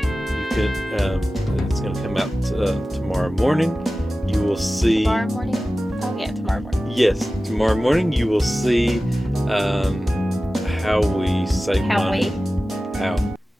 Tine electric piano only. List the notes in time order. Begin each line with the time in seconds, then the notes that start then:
0.02 C4 E4 G4 A4
0.51 C4 E4 G4 A4
0.99 C4 F4 F#4 A#4
1.70 B3 D#4 F#4 G#4
1.96 C#5
2.18 B3 D#4 F#4 B4
2.44 C#5
2.66 B3 D#4 F#4 G#4 C#5
3.38 B3 C#4 E4 G#4
3.63 C#5
3.86 B3 C#4 E4 G#4 B4
4.06 C5
4.11 C#5
4.32 B3 C#4 E4 G#4 C#5
5.05 A#3 C#4 D#4 F#4
5.53 A#3 C#4 D#4 F#4 D#5
5.67 F#4
5.78 A#4
5.92 C#5
6.01 A#3 C#4 D#4 G#4 C5
6.15 G#4
6.72 B3 D4 E4 G4 D5
6.98 B4
7.20 B3 D4 E4 G4
7.68 B3 D4 E4 A4
8.40 B3 D#4 F#4 G#4 F#5
8.65 D#5
8.87 B3 D#4 F#4 B4
9.34 B3 D#4 F#4 G#4
10.06 B3 C#4 E4 G#4 G#5
10.33 E5
10.54 B3 C#4 E4 A#4
11.02 B3 C#4 E4 G#4
11.26 G#5
11.50 E5
11.74 A#3 C#4 D#4 F#4 A#5
12.00 G#5
12.22 A#3 C#4 D#4 G#4
12.69 A#3 C#4 D#4 G#4 D#5
12.95 F#5